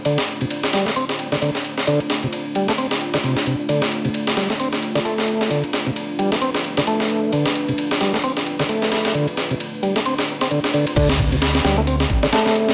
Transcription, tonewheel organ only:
X:1
M:4/4
L:1/16
Q:"Swing 16ths" 1/4=132
K:Ddor
V:1 name="Tonewheel organ" clef=bass
D, z2 C, z2 G, A, C z2 D, D, z3 | D, z2 C, z2 G, A, C z2 D, C, z C, z | D, z2 C, z2 G, A, C z2 D, A,4 | D, z2 C, z2 G, A, C z2 D, A,4 |
D, z2 C, z2 G, A, C z2 D, A,4 | D, z2 C, z2 G, A, C z2 C D, z D, z | D, z2 C, z2 G, A, C z2 D, A,4 |]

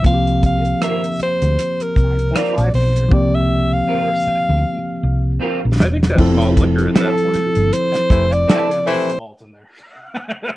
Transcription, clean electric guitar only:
X:1
M:4/4
L:1/8
Q:"Swing 16ths" 1/4=78
K:F
V:1 name="Clean electric guitar"
z2 [CFB] z3 [CFB] z | z2 [CFB] z3 [CFB] z | z2 [CEA] z3 [CEA] z |]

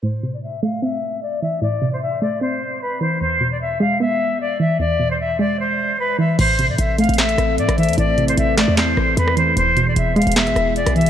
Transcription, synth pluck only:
X:1
M:4/4
L:1/8
Q:1/4=151
K:Am
V:1 name="Synth pluck" clef=bass
A,, C,2 A, C3 E, | A,, C,2 A, C3 E, | E,, B,,2 ^G, B,3 E, | E,, B,,2 ^G,4 E, |
A,, C,2 A, C3 E, | A,, C,2 A, C3 E, | E,, B,,2 ^G, B,3 E, |]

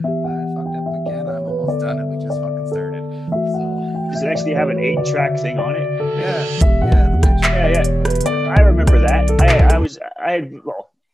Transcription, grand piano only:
X:1
M:4/4
L:1/8
Q:1/4=146
K:Edor
V:1 name="Grand piano"
e f2 g e d c B | d e2 d2 A3 | e f2 g e d c B | d e2 d2 A3 |
e f2 g e d c B | d e2 d2 A3 |]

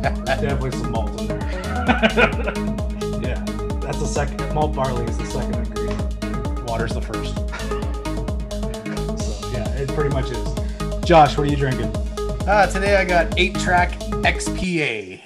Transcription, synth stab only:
X:1
M:4/4
L:1/16
Q:1/4=131
K:none
V:1 name="Synth stab" clef=bass
z6 [^D,^G,^D] z4 [D,G,D] z4 | z6 [^D,^G,^D] z6 z [D,G,D] z | z6 [^D,^G,^D] z6 [D,G,D] z2 | z6 [^D,^G,^D] z6 z [D,G,D] z |
z6 [^D,^G,^D] z6 [D,G,D] z2 | z6 [^D,^G,^D] z6 z [D,G,D] z | z6 [^D,^G,^D] z6 [D,G,D] z2 | z6 [^D,^G,^D] z6 z [D,G,D] z |]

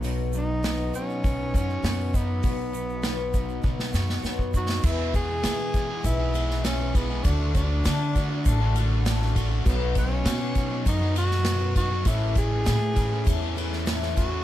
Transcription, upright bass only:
X:1
M:4/4
L:1/8
Q:1/4=100
K:E
V:1 name="Upright bass" clef=bass
B,,,3 z B,,, F,, F,,2 | B,,,4 B,,, F,, F,,2 | E,,2 E,2 B,,,4 | =D,,2 =D,2 A,,,4 |
B,,,2 B,,2 F,,4 | A,,,2 A,,2 E,,4 |]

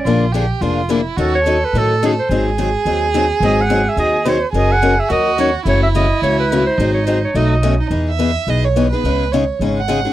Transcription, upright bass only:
X:1
M:4/4
L:1/8
Q:"Swing" 1/4=214
K:G#phr
V:1 name="Upright bass" clef=bass
^A,,,4 ^E,,,4 | D,,4 A,,4 | G,,,4 D,,4 | G,,,4 D,,4 |
F,,,4 D,,4 | F,,,4 C,,4 | G,,,4 B,,,4 | [K:E] E,,4 B,,,4 |
C,,4 G,,,4 |]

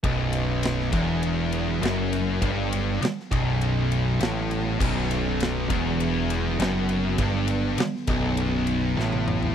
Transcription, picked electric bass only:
X:1
M:4/4
L:1/8
Q:1/4=100
K:Bm
V:1 name="Picked electric bass" clef=bass
B,,,,3 E,,,3 F,,,2 | G,,,2 z B,,,,3 A,,,2 | B,,,,3 E,,,3 F,,,2 | G,,,2 z B,,,,3 A,,,2 |]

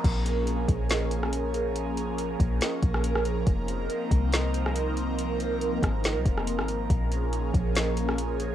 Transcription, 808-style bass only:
X:1
M:4/4
L:1/16
Q:1/4=140
K:Bbm
V:1 name="808-style bass" clef=bass
B,,,6 B,,,8- B,,,2- | B,,,6 B,,,2 z2 B,,,6 | F,,,4 z2 C,,8- C,,2- | C,,6 A,,,3 C,, F,,,3 A,,,3 |
B,,,6 B,,,8- B,,,2 |]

